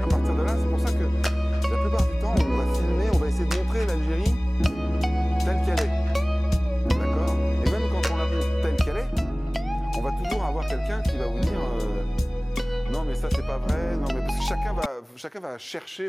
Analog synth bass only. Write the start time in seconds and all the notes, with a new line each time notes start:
0.11 C#2
2.00 A#1
2.38 B1
3.14 B1
4.27 B1
4.65 C#2
6.54 B1
6.91 C#2
7.67 C#2
8.80 E1
9.17 F#1
10.31 G#1
11.06 F#1
11.44 E1
13.32 E1
13.70 F#1